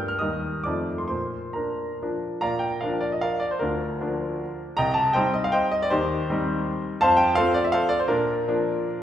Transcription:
0.00 0.19 G2 medium
0.00 0.16 G3 soft
0.00 0.17 A#3 soft
0.00 0.17 D4 soft
0.00 0.22 G5 medium
0.00 0.22 G6 medium
0.08 0.20 F6 medium
0.19 0.64 D#2 medium
0.19 0.61 G3 soft
0.19 0.61 A#3 soft
0.19 0.61 D#4 soft
0.19 0.61 D#5 medium
0.19 0.64 D#6 medium
0.64 1.09 F2 medium
0.64 1.06 F3 soft
0.64 1.06 A3 soft
0.64 1.06 D#4 soft
0.64 0.96 D5 soft
0.64 0.97 D6 medium
0.98 1.06 C6 medium
1.08 1.54 A#2 soft
1.08 1.52 C5 soft
1.08 1.54 C6 medium
1.53 1.97 A#3 soft
1.53 1.97 D4 soft
1.53 1.97 A#4 soft
1.53 2.00 A#5 soft
2.02 2.40 F3 soft
2.02 2.40 A#3 soft
2.02 2.40 D4 soft
2.41 2.82 A#2 medium
2.41 2.61 D5 medium
2.41 2.61 F5 medium
2.41 2.62 A#5 medium
2.59 2.81 G5 medium
2.81 3.58 F3 medium
2.81 3.57 A#3 medium
2.81 3.58 D4 medium
2.81 3.01 A#4 medium
2.81 2.99 D5 medium
2.81 3.02 F5 medium
3.01 3.12 D5 medium
3.12 3.22 D#5 medium
3.21 3.41 A#4 medium
3.21 3.38 D5 medium
3.21 3.42 F5 medium
3.40 3.51 D5 medium
3.51 3.61 C5 medium
3.59 4.00 D2 medium
3.59 4.00 D4 medium
3.59 4.56 F4 medium
3.59 4.59 A#4 medium
4.01 4.75 F3 medium
4.01 4.75 A#3 medium
4.01 4.75 D4 medium
4.77 5.15 C2 medium
4.77 4.95 D#5 medium
4.77 4.95 G5 medium
4.77 4.96 A#5 loud
4.94 5.15 A5 medium
5.13 5.88 G3 medium
5.13 5.89 C4 medium
5.13 5.89 D#4 medium
5.13 5.34 C5 medium
5.13 5.32 D#5 medium
5.13 5.35 G5 loud
5.34 5.45 D#5 medium
5.44 5.55 F5 medium
5.52 5.72 C5 medium
5.52 5.70 D#5 medium
5.52 5.73 G5 loud
5.72 5.82 D#5 loud
5.82 5.92 D5 medium
5.90 6.29 D#2 medium
5.90 6.29 D#4 medium
5.90 6.80 G4 medium
5.90 6.83 C5 medium
6.30 6.98 G3 medium
6.30 6.98 C4 medium
6.30 6.99 D#4 medium
7.01 7.38 F2 medium
7.01 7.18 C5 medium
7.01 7.18 F5 medium
7.01 7.19 A5 loud
7.17 7.37 G5 loud
7.35 8.06 F3 medium
7.35 8.06 C4 medium
7.35 7.55 A4 medium
7.35 7.55 C5 medium
7.35 7.56 F5 loud
7.54 7.65 D5 loud
7.64 7.74 E5 medium
7.72 7.91 A4 medium
7.72 7.91 C5 medium
7.72 7.91 F5 loud
7.89 7.99 D5 loud
8.00 8.09 C5 medium
8.08 8.46 A#2 medium
8.08 8.47 D4 medium
8.08 8.99 F4 medium
8.08 9.02 A#4 medium
8.48 9.02 F3 medium
8.48 9.02 A#3 medium
8.48 9.02 D4 medium

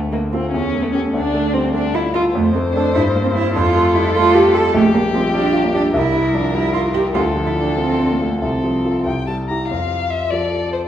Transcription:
0.00 0.51 D2 medium
0.12 0.45 A3 medium
0.12 0.20 A#3 medium
0.12 0.21 A#3 medium
0.32 0.51 C4 medium
0.32 0.41 C4 medium
0.32 0.52 F4 soft
0.32 0.52 A4 medium
0.52 1.12 E2 medium
0.52 0.84 C#4 medium
0.52 0.86 C#4 medium
0.74 1.06 A3 soft
0.83 0.92 A3 medium
0.83 0.95 A3 medium
0.93 1.01 C#4 medium
0.93 1.14 C#4 medium
0.93 1.12 G4 medium
0.93 1.12 A4 medium
1.14 2.31 D2 medium
1.14 1.55 D4 medium
1.14 1.56 D4 medium
1.34 1.66 A3 medium
1.54 1.74 G3 soft
1.54 1.73 C4 medium
1.74 2.06 A3 medium
1.74 1.97 D4 medium
1.74 1.82 D4 medium
1.94 2.02 E4 medium
1.94 2.14 E4 medium
1.94 2.27 F4 medium
2.14 2.22 F4 loud
2.14 2.23 F4 medium
2.14 2.35 A4 medium
2.34 2.93 F2 medium
2.34 2.52 A3 loud
2.34 3.51 C5 medium
2.53 2.87 A3 medium
2.53 2.61 C4 medium
2.73 2.94 C4 medium
2.73 2.94 D4 loud
2.73 2.94 A4 medium
2.94 3.54 G2 medium
2.94 3.02 E4 loud
3.15 3.48 A#3 medium
3.24 3.28 C4 loud
3.34 3.53 C4 medium
3.34 3.54 E4 loud
3.34 3.54 C5 medium
3.55 4.71 F2 medium
3.55 3.96 F4 loud
3.55 4.72 A4 medium
3.75 4.07 A3 medium
3.95 4.15 G3 medium
3.95 4.14 E4 loud
4.15 4.47 A3 medium
4.15 4.36 F4 loud
4.35 4.67 F4 medium
4.35 4.55 G4 loud
4.54 4.74 A4 loud
4.54 4.74 A4 medium
4.74 5.91 A#1 medium
4.74 4.83 A3 loud
4.74 5.92 G4 medium
4.94 5.26 G3 medium
4.94 5.02 A#3 medium
5.14 5.34 F3 medium
5.14 5.22 C4 loud
5.34 5.66 G3 medium
5.34 5.67 D4 loud
5.53 5.86 F4 medium
5.65 5.73 A#3 medium
5.74 5.82 D4 loud
5.74 5.94 G4 medium
5.94 7.12 C2 medium
5.94 6.36 E4 loud
5.94 7.13 A#4 medium
6.15 6.47 G3 medium
6.34 6.55 F3 soft
6.34 6.56 D4 medium
6.54 6.87 G3 medium
6.54 6.73 E4 loud
6.74 7.07 E4 medium
6.74 6.82 F4 medium
6.94 7.15 G4 medium
6.94 7.02 G4 loud
7.15 8.38 D2 medium
7.15 7.23 F4 loud
7.15 8.39 A4 medium
7.36 7.70 F3 medium
7.46 7.51 E4 medium
7.57 7.79 E3 soft
7.57 7.77 D4 medium
7.78 8.12 F3 soft
7.78 8.12 C4 medium
8.00 8.34 D4 medium
8.11 8.22 A#3 medium
8.20 8.41 A3 medium
8.20 8.43 F4 medium
8.42 9.04 C2 medium
8.42 9.05 C4 medium
8.42 9.05 A4 medium
8.64 8.98 F3 soft
8.85 9.04 F4 soft
8.85 9.04 A4 soft
9.06 9.68 C2 medium
9.06 9.26 G5 medium
9.27 9.62 G3 soft
9.27 9.35 A5 medium
9.48 9.69 E4 soft
9.48 9.69 G4 medium
9.48 9.68 A#5 medium
9.68 10.31 F2 soft
9.68 10.35 F4 medium
9.68 10.12 F5 medium
10.11 10.32 E5 medium
10.31 10.88 F3 soft
10.31 10.88 F4 soft
10.31 10.88 A4 soft
10.31 10.88 A4 medium
10.31 10.72 D5 medium
10.73 10.81 C5 soft

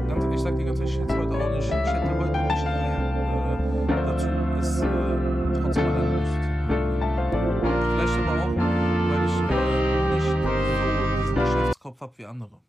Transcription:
0.00 0.14 B1 medium
0.00 0.12 A3 medium
0.00 0.14 A3 medium
0.00 0.12 B3 soft
0.00 0.15 B3 medium
0.00 0.14 D4 medium
0.00 0.12 F4 medium
0.00 0.19 F#4 medium
0.00 0.12 G4 medium
0.00 1.08 G4 medium
0.00 0.19 B4 medium
0.15 1.06 C2 medium
0.15 1.09 E3 medium
0.15 0.57 G3 medium
0.15 1.09 G3 medium
0.15 0.58 C4 soft
0.15 1.09 C4 medium
0.15 0.58 E4 medium
1.08 1.68 A1 loud
1.08 1.99 C#3 soft
1.08 2.03 C#3 medium
1.08 2.03 E3 medium
1.08 1.98 G3 soft
1.08 2.01 A3 medium
1.08 1.99 E4 medium
1.08 2.02 G4 medium
1.08 1.15 E5 medium
1.34 1.41 C#5 medium
1.40 1.72 D5 medium
1.71 2.01 C#2 medium
1.71 1.88 E5 medium
1.87 2.35 F5 medium
2.01 2.93 D2 medium
2.01 2.93 E3 medium
2.01 2.92 F3 medium
2.01 3.87 A3 medium
2.01 3.87 C4 medium
2.01 2.92 C4 soft
2.01 3.87 D4 medium
2.01 3.88 A4 medium
2.34 2.50 G5 medium
2.50 2.66 A5 medium
2.66 3.55 F5 medium
2.97 3.55 C2 medium
3.59 3.87 C#2 medium
3.88 4.79 D2 loud
3.88 4.79 D3 medium
3.88 5.72 F3 medium
3.88 4.70 A3 medium
3.88 5.72 C4 soft
3.88 4.70 D4 medium
3.88 4.70 F4 medium
3.88 3.97 A#4 medium
3.88 5.73 E5 medium
3.97 4.74 C5 medium
4.82 5.41 C2 medium
4.82 5.63 A3 medium
4.82 5.63 D4 medium
4.82 5.63 F4 medium
4.82 5.64 G4 medium
5.45 5.74 C#2 medium
5.76 6.65 D2 loud
5.76 6.66 D3 medium
5.76 6.18 F3 medium
5.76 6.56 A3 medium
5.76 6.18 C4 medium
5.76 6.57 D4 medium
5.76 6.57 F4 medium
5.76 6.57 A4 loud
5.76 6.18 E5 medium
6.69 7.28 C2 medium
6.69 7.50 A3 medium
6.69 7.50 D4 medium
6.69 7.50 F4 medium
6.69 7.02 A4 medium
7.01 7.16 E5 soft
7.01 7.16 A5 medium
7.17 7.32 C5 medium
7.17 7.32 F5 medium
7.32 7.61 A1 medium
7.32 7.60 F3 soft
7.32 7.60 C4 soft
7.32 7.60 E4 soft
7.32 7.48 A4 medium
7.32 7.47 D5 medium
7.49 7.78 G4 soft
7.49 7.78 C5 medium
7.62 8.21 A#1 medium
7.62 8.53 A#2 medium
7.62 9.47 D3 medium
7.62 9.47 F3 medium
7.62 9.47 A#3 medium
7.62 7.70 C#4 medium
7.62 8.53 D4 medium
7.62 9.47 F4 medium
7.62 8.44 F4 medium
7.62 8.53 F4 medium
7.62 8.53 A#4 medium
7.62 8.44 A#4 medium
7.69 8.46 D4 medium
8.25 8.54 D2 medium
8.56 9.46 F2 medium
8.56 9.37 A#3 medium
8.56 8.63 C4 medium
8.56 9.47 D4 medium
8.56 9.37 F4 medium
8.56 9.47 F4 medium
8.56 9.51 A4 medium
8.62 9.40 D4 medium
9.48 10.08 C2 loud
9.48 10.39 C3 medium
9.48 11.34 D#3 medium
9.48 11.73 G3 medium
9.48 11.34 C4 medium
9.48 10.40 C4 medium
9.48 10.30 D#4 medium
9.48 10.40 D#4 medium
9.48 11.34 G4 medium
9.48 10.30 G4 medium
9.48 10.44 G4 medium
9.48 9.57 B4 medium
9.57 10.34 C5 medium
10.12 10.40 D#2 medium
10.43 11.33 G1 medium
10.43 11.23 D#4 medium
10.43 11.34 D#4 medium
10.43 11.24 G4 medium
10.43 11.34 G4 medium
10.43 11.24 A#4 medium
10.43 11.14 C5 loud
11.36 11.73 B1 loud
11.36 11.73 B2 medium
11.36 11.73 D3 medium
11.36 11.73 B3 medium
11.36 11.73 D4 medium
11.36 11.73 F4 medium
11.36 11.73 G4 medium
11.36 11.73 B4 loud
11.36 11.73 D5 medium
11.40 11.73 D4 medium

